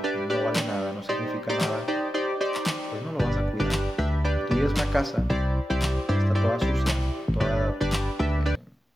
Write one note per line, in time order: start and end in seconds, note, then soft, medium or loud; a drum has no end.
0.04 0.23 D4 medium
0.04 0.23 G4 medium
0.04 0.23 B4 medium
0.04 0.24 D5 medium
0.30 0.88 D4 medium
0.30 0.88 G4 medium
0.30 0.88 B4 medium
0.30 0.88 D5 medium
0.56 snare medium
0.56 clap loud
1.09 1.38 D#4 medium
1.09 1.38 G4 medium
1.09 1.38 C5 medium
1.09 1.38 D5 medium
1.49 1.78 D#4 medium
1.49 1.78 G4 medium
1.49 1.78 C5 medium
1.49 1.78 D5 loud
1.61 snare medium
1.61 clap loud
1.88 2.07 D#4 medium
1.88 2.08 G4 medium
1.88 2.08 C5 medium
1.88 2.08 D5 medium
2.14 2.34 D#4 medium
2.14 2.34 G4 medium
2.14 2.34 C5 medium
2.14 2.34 D5 medium
2.40 2.98 D#4 medium
2.40 2.98 G4 medium
2.40 2.98 C5 medium
2.40 2.98 D5 medium
2.55 clap medium
2.66 snare medium
2.66 clap loud
3.19 3.49 G1 loud
3.19 3.48 D4 medium
3.19 3.48 G4 medium
3.19 3.48 B4 medium
3.19 3.49 D5 medium
3.60 3.88 G1 medium
3.60 3.88 D4 medium
3.60 3.88 G4 medium
3.60 3.88 B4 medium
3.60 3.88 D5 medium
3.71 snare medium
3.71 clap loud
3.98 4.37 D2 medium
3.98 4.18 D4 medium
3.98 4.18 G4 medium
3.98 4.18 B4 medium
3.98 4.18 E5 medium
4.24 4.44 D4 medium
4.24 4.44 G4 medium
4.24 4.44 B4 medium
4.24 4.44 D5 medium
4.51 4.99 G1 medium
4.51 5.09 D4 medium
4.51 5.09 G4 medium
4.51 5.09 B4 medium
4.51 5.09 D5 medium
4.77 snare medium
4.77 clap loud
5.18 5.27 B1 medium
5.30 5.59 C2 loud
5.30 5.59 E4 medium
5.30 5.59 G4 medium
5.30 5.59 C5 medium
5.30 5.59 D5 loud
5.70 5.98 C2 medium
5.70 5.99 E4 medium
5.70 5.99 G4 medium
5.70 5.99 C5 medium
5.70 5.99 D5 loud
5.82 snare medium
5.82 clap loud
6.09 6.47 G2 medium
6.09 6.28 E4 medium
6.09 6.28 G4 medium
6.09 6.29 C5 medium
6.09 6.29 D5 medium
6.35 6.55 E4 medium
6.35 6.55 G4 medium
6.35 6.55 C5 medium
6.35 6.55 D5 medium
6.61 7.10 C2 medium
6.61 7.19 E4 medium
6.61 7.19 G4 medium
6.61 7.19 C5 medium
6.61 7.19 D5 loud
6.87 snare medium
6.87 clap loud
7.28 7.37 A1 medium
7.40 7.70 G1 loud
7.40 7.69 D4 medium
7.40 7.69 G4 medium
7.40 7.69 B4 medium
7.40 7.69 D5 medium
7.80 8.09 G1 medium
7.80 8.09 D4 medium
7.80 8.09 G4 medium
7.80 8.09 B4 medium
7.80 8.09 D5 loud
7.92 snare medium
7.92 clap loud
8.19 8.55 D2 medium
8.19 8.39 D4 medium
8.19 8.39 G4 medium
8.19 8.39 B4 medium
8.19 8.39 E5 medium
8.46 8.55 D4 medium
8.46 8.55 G4 medium
8.46 8.55 B4 medium
8.46 8.55 D5 medium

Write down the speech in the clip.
no vale nada, no significa nada, pues no lo vas a cuidar. Si tú llegas a una casa, está toda sucia, toda, eh,